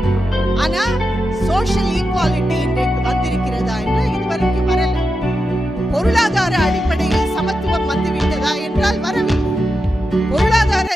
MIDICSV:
0, 0, Header, 1, 6, 480
1, 0, Start_track
1, 0, Tempo, 544959
1, 32, Time_signature, 4, 2, 24, 8
1, 9577, End_track
2, 0, Start_track
2, 0, Title_t, "Clean electric guitar"
2, 0, Program_c, 0, 27
2, 0, Note_on_c, 0, 71, 76
2, 182, Note_off_c, 0, 71, 0
2, 182, Note_on_c, 0, 69, 76
2, 275, Note_off_c, 0, 69, 0
2, 279, Note_on_c, 0, 72, 88
2, 764, Note_off_c, 0, 72, 0
2, 767, Note_on_c, 0, 71, 86
2, 874, Note_off_c, 0, 71, 0
2, 878, Note_on_c, 0, 69, 80
2, 1476, Note_off_c, 0, 69, 0
2, 1480, Note_on_c, 0, 67, 78
2, 1713, Note_off_c, 0, 67, 0
2, 1716, Note_on_c, 0, 66, 75
2, 2196, Note_off_c, 0, 66, 0
2, 2199, Note_on_c, 0, 64, 75
2, 2431, Note_off_c, 0, 64, 0
2, 2435, Note_on_c, 0, 66, 76
2, 2658, Note_off_c, 0, 66, 0
2, 2680, Note_on_c, 0, 66, 84
2, 3396, Note_off_c, 0, 66, 0
2, 3400, Note_on_c, 0, 69, 78
2, 3620, Note_off_c, 0, 69, 0
2, 3642, Note_on_c, 0, 67, 69
2, 3861, Note_off_c, 0, 67, 0
2, 3883, Note_on_c, 0, 66, 71
2, 3947, Note_off_c, 0, 66, 0
2, 4122, Note_on_c, 0, 66, 81
2, 4358, Note_off_c, 0, 66, 0
2, 4361, Note_on_c, 0, 64, 71
2, 4581, Note_off_c, 0, 64, 0
2, 4595, Note_on_c, 0, 62, 62
2, 5279, Note_off_c, 0, 62, 0
2, 5327, Note_on_c, 0, 64, 65
2, 5792, Note_on_c, 0, 66, 79
2, 5814, Note_off_c, 0, 64, 0
2, 6238, Note_off_c, 0, 66, 0
2, 6276, Note_on_c, 0, 69, 96
2, 6750, Note_off_c, 0, 69, 0
2, 6760, Note_on_c, 0, 69, 86
2, 7224, Note_off_c, 0, 69, 0
2, 7234, Note_on_c, 0, 69, 74
2, 7567, Note_off_c, 0, 69, 0
2, 9154, Note_on_c, 0, 69, 85
2, 9577, Note_off_c, 0, 69, 0
2, 9577, End_track
3, 0, Start_track
3, 0, Title_t, "Felt piano"
3, 0, Program_c, 1, 0
3, 5783, Note_on_c, 1, 57, 53
3, 5804, Note_on_c, 1, 66, 50
3, 5819, Note_on_c, 1, 74, 54
3, 5969, Control_c, 1, 64, 127
3, 7670, Note_off_c, 1, 57, 0
3, 7680, Note_off_c, 1, 66, 0
3, 7688, Note_off_c, 1, 74, 0
3, 7698, Note_on_c, 1, 57, 63
3, 7714, Note_on_c, 1, 66, 59
3, 7730, Note_on_c, 1, 74, 79
3, 9577, Note_off_c, 1, 57, 0
3, 9577, Note_off_c, 1, 66, 0
3, 9577, Note_off_c, 1, 74, 0
3, 9577, End_track
4, 0, Start_track
4, 0, Title_t, "Steel-string acoustic guitar"
4, 0, Program_c, 2, 25
4, 24, Note_on_c, 2, 54, 60
4, 32, Note_on_c, 2, 57, 75
4, 38, Note_on_c, 2, 60, 81
4, 44, Note_on_c, 2, 66, 74
4, 370, Note_off_c, 2, 66, 0
4, 380, Note_on_c, 2, 66, 45
4, 385, Note_off_c, 2, 60, 0
4, 388, Note_off_c, 2, 54, 0
4, 392, Note_off_c, 2, 57, 0
4, 396, Note_on_c, 2, 60, 45
4, 405, Note_on_c, 2, 57, 40
4, 746, Note_off_c, 2, 57, 0
4, 746, Note_on_c, 2, 54, 49
4, 747, Note_off_c, 2, 66, 0
4, 752, Note_off_c, 2, 60, 0
4, 756, Note_on_c, 2, 57, 49
4, 763, Note_on_c, 2, 60, 50
4, 769, Note_on_c, 2, 66, 57
4, 976, Note_off_c, 2, 54, 0
4, 986, Note_on_c, 2, 54, 53
4, 987, Note_off_c, 2, 57, 0
4, 995, Note_off_c, 2, 60, 0
4, 997, Note_on_c, 2, 57, 56
4, 1001, Note_off_c, 2, 66, 0
4, 1005, Note_on_c, 2, 60, 59
4, 1013, Note_on_c, 2, 66, 55
4, 1216, Note_off_c, 2, 54, 0
4, 1226, Note_off_c, 2, 57, 0
4, 1227, Note_on_c, 2, 54, 50
4, 1233, Note_off_c, 2, 60, 0
4, 1237, Note_on_c, 2, 57, 57
4, 1243, Note_off_c, 2, 66, 0
4, 1243, Note_on_c, 2, 60, 54
4, 1252, Note_on_c, 2, 66, 57
4, 1459, Note_off_c, 2, 54, 0
4, 1470, Note_on_c, 2, 54, 55
4, 1472, Note_off_c, 2, 57, 0
4, 1478, Note_off_c, 2, 60, 0
4, 1483, Note_off_c, 2, 66, 0
4, 1483, Note_on_c, 2, 57, 60
4, 1488, Note_on_c, 2, 60, 66
4, 1495, Note_on_c, 2, 66, 62
4, 1949, Note_on_c, 2, 47, 67
4, 1952, Note_off_c, 2, 54, 0
4, 1955, Note_on_c, 2, 54, 69
4, 1956, Note_off_c, 2, 57, 0
4, 1959, Note_off_c, 2, 60, 0
4, 1960, Note_on_c, 2, 59, 71
4, 1962, Note_on_c, 2, 62, 70
4, 1963, Note_off_c, 2, 66, 0
4, 1967, Note_on_c, 2, 66, 68
4, 2293, Note_off_c, 2, 66, 0
4, 2304, Note_on_c, 2, 66, 53
4, 2308, Note_off_c, 2, 62, 0
4, 2311, Note_off_c, 2, 47, 0
4, 2314, Note_off_c, 2, 54, 0
4, 2317, Note_off_c, 2, 59, 0
4, 2319, Note_on_c, 2, 62, 50
4, 2329, Note_on_c, 2, 59, 42
4, 2663, Note_off_c, 2, 59, 0
4, 2666, Note_on_c, 2, 54, 48
4, 2669, Note_off_c, 2, 66, 0
4, 2673, Note_off_c, 2, 62, 0
4, 2674, Note_on_c, 2, 59, 52
4, 2684, Note_on_c, 2, 62, 51
4, 2692, Note_on_c, 2, 66, 58
4, 2896, Note_off_c, 2, 54, 0
4, 2907, Note_on_c, 2, 54, 51
4, 2908, Note_off_c, 2, 59, 0
4, 2916, Note_off_c, 2, 62, 0
4, 2919, Note_on_c, 2, 59, 51
4, 2923, Note_off_c, 2, 66, 0
4, 2927, Note_on_c, 2, 62, 62
4, 2934, Note_on_c, 2, 66, 66
4, 3137, Note_off_c, 2, 54, 0
4, 3147, Note_off_c, 2, 59, 0
4, 3148, Note_on_c, 2, 54, 54
4, 3154, Note_off_c, 2, 62, 0
4, 3158, Note_on_c, 2, 59, 55
4, 3164, Note_off_c, 2, 66, 0
4, 3165, Note_on_c, 2, 62, 60
4, 3173, Note_on_c, 2, 66, 57
4, 3376, Note_off_c, 2, 54, 0
4, 3386, Note_on_c, 2, 54, 58
4, 3389, Note_off_c, 2, 59, 0
4, 3397, Note_off_c, 2, 62, 0
4, 3400, Note_on_c, 2, 59, 58
4, 3403, Note_off_c, 2, 66, 0
4, 3407, Note_on_c, 2, 62, 60
4, 3414, Note_on_c, 2, 66, 61
4, 3868, Note_off_c, 2, 59, 0
4, 3868, Note_on_c, 2, 47, 59
4, 3872, Note_off_c, 2, 54, 0
4, 3876, Note_on_c, 2, 54, 65
4, 3879, Note_off_c, 2, 62, 0
4, 3879, Note_on_c, 2, 59, 62
4, 3882, Note_on_c, 2, 62, 77
4, 3884, Note_off_c, 2, 66, 0
4, 3887, Note_on_c, 2, 66, 70
4, 4222, Note_off_c, 2, 66, 0
4, 4231, Note_off_c, 2, 47, 0
4, 4233, Note_on_c, 2, 66, 50
4, 4235, Note_off_c, 2, 54, 0
4, 4235, Note_off_c, 2, 62, 0
4, 4236, Note_off_c, 2, 59, 0
4, 4246, Note_on_c, 2, 62, 48
4, 4258, Note_on_c, 2, 59, 41
4, 4587, Note_on_c, 2, 54, 44
4, 4588, Note_off_c, 2, 59, 0
4, 4593, Note_off_c, 2, 66, 0
4, 4596, Note_off_c, 2, 62, 0
4, 4599, Note_on_c, 2, 59, 50
4, 4607, Note_on_c, 2, 62, 56
4, 4614, Note_on_c, 2, 66, 58
4, 4812, Note_off_c, 2, 54, 0
4, 4823, Note_off_c, 2, 59, 0
4, 4823, Note_on_c, 2, 54, 46
4, 4833, Note_off_c, 2, 62, 0
4, 4834, Note_on_c, 2, 59, 59
4, 4839, Note_off_c, 2, 66, 0
4, 4843, Note_on_c, 2, 62, 57
4, 4850, Note_on_c, 2, 66, 52
4, 5056, Note_off_c, 2, 54, 0
4, 5066, Note_on_c, 2, 54, 51
4, 5068, Note_off_c, 2, 59, 0
4, 5076, Note_off_c, 2, 62, 0
4, 5078, Note_on_c, 2, 59, 57
4, 5081, Note_off_c, 2, 66, 0
4, 5086, Note_on_c, 2, 62, 61
4, 5095, Note_on_c, 2, 66, 58
4, 5296, Note_off_c, 2, 54, 0
4, 5306, Note_off_c, 2, 59, 0
4, 5306, Note_on_c, 2, 54, 64
4, 5312, Note_off_c, 2, 62, 0
4, 5317, Note_on_c, 2, 59, 56
4, 5320, Note_off_c, 2, 66, 0
4, 5323, Note_on_c, 2, 62, 66
4, 5331, Note_on_c, 2, 66, 72
4, 5785, Note_off_c, 2, 54, 0
4, 5788, Note_on_c, 2, 54, 50
4, 5792, Note_off_c, 2, 59, 0
4, 5796, Note_on_c, 2, 57, 59
4, 5801, Note_off_c, 2, 62, 0
4, 5804, Note_on_c, 2, 62, 49
4, 5808, Note_off_c, 2, 66, 0
4, 5811, Note_on_c, 2, 66, 61
4, 6138, Note_off_c, 2, 66, 0
4, 6143, Note_off_c, 2, 62, 0
4, 6148, Note_off_c, 2, 57, 0
4, 6149, Note_on_c, 2, 66, 55
4, 6150, Note_off_c, 2, 54, 0
4, 6154, Note_on_c, 2, 62, 62
4, 6159, Note_on_c, 2, 57, 57
4, 6162, Note_on_c, 2, 54, 57
4, 6166, Note_on_c, 2, 50, 58
4, 6493, Note_off_c, 2, 54, 0
4, 6502, Note_off_c, 2, 57, 0
4, 6504, Note_on_c, 2, 54, 58
4, 6510, Note_off_c, 2, 66, 0
4, 6512, Note_on_c, 2, 57, 58
4, 6513, Note_off_c, 2, 62, 0
4, 6518, Note_off_c, 2, 50, 0
4, 6523, Note_on_c, 2, 62, 63
4, 6529, Note_on_c, 2, 66, 64
4, 6983, Note_off_c, 2, 57, 0
4, 6984, Note_on_c, 2, 50, 72
4, 6986, Note_off_c, 2, 54, 0
4, 6989, Note_off_c, 2, 62, 0
4, 6990, Note_on_c, 2, 54, 67
4, 6994, Note_on_c, 2, 57, 70
4, 6997, Note_off_c, 2, 66, 0
4, 6999, Note_on_c, 2, 62, 75
4, 7000, Note_on_c, 2, 66, 73
4, 7212, Note_off_c, 2, 54, 0
4, 7221, Note_off_c, 2, 57, 0
4, 7222, Note_on_c, 2, 54, 57
4, 7227, Note_off_c, 2, 50, 0
4, 7230, Note_off_c, 2, 62, 0
4, 7232, Note_on_c, 2, 57, 69
4, 7235, Note_off_c, 2, 66, 0
4, 7241, Note_on_c, 2, 62, 64
4, 7248, Note_on_c, 2, 66, 61
4, 7697, Note_off_c, 2, 54, 0
4, 7699, Note_off_c, 2, 57, 0
4, 7701, Note_on_c, 2, 54, 59
4, 7706, Note_off_c, 2, 62, 0
4, 7709, Note_on_c, 2, 57, 66
4, 7716, Note_on_c, 2, 62, 70
4, 7723, Note_off_c, 2, 66, 0
4, 7726, Note_on_c, 2, 66, 70
4, 8044, Note_off_c, 2, 66, 0
4, 8053, Note_off_c, 2, 62, 0
4, 8054, Note_off_c, 2, 57, 0
4, 8054, Note_on_c, 2, 66, 72
4, 8060, Note_off_c, 2, 54, 0
4, 8064, Note_on_c, 2, 62, 74
4, 8065, Note_on_c, 2, 57, 66
4, 8070, Note_on_c, 2, 54, 63
4, 8074, Note_on_c, 2, 50, 68
4, 8406, Note_off_c, 2, 54, 0
4, 8417, Note_on_c, 2, 54, 65
4, 8418, Note_off_c, 2, 57, 0
4, 8421, Note_off_c, 2, 66, 0
4, 8424, Note_off_c, 2, 62, 0
4, 8429, Note_on_c, 2, 57, 64
4, 8431, Note_off_c, 2, 50, 0
4, 8435, Note_on_c, 2, 62, 70
4, 8442, Note_on_c, 2, 66, 70
4, 8898, Note_off_c, 2, 57, 0
4, 8900, Note_on_c, 2, 50, 73
4, 8902, Note_off_c, 2, 54, 0
4, 8902, Note_off_c, 2, 62, 0
4, 8905, Note_on_c, 2, 54, 84
4, 8908, Note_on_c, 2, 57, 89
4, 8913, Note_on_c, 2, 62, 85
4, 8914, Note_off_c, 2, 66, 0
4, 8917, Note_on_c, 2, 66, 92
4, 9125, Note_off_c, 2, 54, 0
4, 9135, Note_off_c, 2, 57, 0
4, 9135, Note_on_c, 2, 54, 61
4, 9144, Note_off_c, 2, 50, 0
4, 9145, Note_off_c, 2, 62, 0
4, 9146, Note_on_c, 2, 57, 68
4, 9152, Note_off_c, 2, 66, 0
4, 9155, Note_on_c, 2, 62, 66
4, 9162, Note_on_c, 2, 66, 77
4, 9577, Note_off_c, 2, 54, 0
4, 9577, Note_off_c, 2, 57, 0
4, 9577, Note_off_c, 2, 62, 0
4, 9577, Note_off_c, 2, 66, 0
4, 9577, End_track
5, 0, Start_track
5, 0, Title_t, "Upright bass"
5, 0, Program_c, 3, 32
5, 28, Note_on_c, 3, 30, 90
5, 600, Note_off_c, 3, 30, 0
5, 750, Note_on_c, 3, 30, 81
5, 1145, Note_off_c, 3, 30, 0
5, 1231, Note_on_c, 3, 30, 70
5, 1626, Note_off_c, 3, 30, 0
5, 1714, Note_on_c, 3, 33, 83
5, 1911, Note_off_c, 3, 33, 0
5, 1952, Note_on_c, 3, 35, 89
5, 3358, Note_off_c, 3, 35, 0
5, 3396, Note_on_c, 3, 36, 78
5, 3592, Note_off_c, 3, 36, 0
5, 3634, Note_on_c, 3, 33, 84
5, 3831, Note_off_c, 3, 33, 0
5, 3876, Note_on_c, 3, 35, 82
5, 4445, Note_off_c, 3, 35, 0
5, 4592, Note_on_c, 3, 35, 82
5, 4986, Note_off_c, 3, 35, 0
5, 5075, Note_on_c, 3, 35, 67
5, 5271, Note_off_c, 3, 35, 0
5, 5315, Note_on_c, 3, 38, 83
5, 5412, Note_off_c, 3, 38, 0
5, 5552, Note_on_c, 3, 35, 76
5, 5651, Note_off_c, 3, 35, 0
5, 5670, Note_on_c, 3, 35, 68
5, 5769, Note_off_c, 3, 35, 0
5, 5792, Note_on_c, 3, 38, 90
5, 5989, Note_off_c, 3, 38, 0
5, 6030, Note_on_c, 3, 38, 81
5, 6227, Note_off_c, 3, 38, 0
5, 6272, Note_on_c, 3, 50, 85
5, 6468, Note_off_c, 3, 50, 0
5, 6509, Note_on_c, 3, 38, 76
5, 7434, Note_off_c, 3, 38, 0
5, 7711, Note_on_c, 3, 38, 88
5, 8104, Note_off_c, 3, 38, 0
5, 8190, Note_on_c, 3, 33, 88
5, 8386, Note_off_c, 3, 33, 0
5, 8426, Note_on_c, 3, 35, 84
5, 8624, Note_off_c, 3, 35, 0
5, 8668, Note_on_c, 3, 33, 81
5, 8865, Note_off_c, 3, 33, 0
5, 8906, Note_on_c, 3, 38, 78
5, 9103, Note_off_c, 3, 38, 0
5, 9149, Note_on_c, 3, 36, 90
5, 9345, Note_off_c, 3, 36, 0
5, 9386, Note_on_c, 3, 38, 86
5, 9577, Note_off_c, 3, 38, 0
5, 9577, End_track
6, 0, Start_track
6, 0, Title_t, "Drums"
6, 5793, Note_on_c, 9, 36, 95
6, 5793, Note_on_c, 9, 49, 80
6, 5881, Note_off_c, 9, 36, 0
6, 5881, Note_off_c, 9, 49, 0
6, 6265, Note_on_c, 9, 39, 102
6, 6273, Note_on_c, 9, 36, 111
6, 6353, Note_off_c, 9, 39, 0
6, 6361, Note_off_c, 9, 36, 0
6, 6752, Note_on_c, 9, 36, 93
6, 6840, Note_off_c, 9, 36, 0
6, 7228, Note_on_c, 9, 39, 90
6, 7232, Note_on_c, 9, 36, 101
6, 7316, Note_off_c, 9, 39, 0
6, 7320, Note_off_c, 9, 36, 0
6, 7711, Note_on_c, 9, 36, 93
6, 7799, Note_off_c, 9, 36, 0
6, 8185, Note_on_c, 9, 39, 105
6, 8191, Note_on_c, 9, 36, 111
6, 8273, Note_off_c, 9, 39, 0
6, 8279, Note_off_c, 9, 36, 0
6, 8669, Note_on_c, 9, 36, 96
6, 8757, Note_off_c, 9, 36, 0
6, 9149, Note_on_c, 9, 36, 104
6, 9149, Note_on_c, 9, 39, 94
6, 9237, Note_off_c, 9, 36, 0
6, 9237, Note_off_c, 9, 39, 0
6, 9577, End_track
0, 0, End_of_file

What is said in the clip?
ஆனா சோஷியல் ஈக்குவாலிட்டி இன்றைக்கு வந்திருக்கிறதா என்று இதுவரைக்கும் வரல. பொருளாதார அடிப்படையில் சமத்துவம் வந்துவிட்டதா என்றால் வரவில்லை. பொருளாதார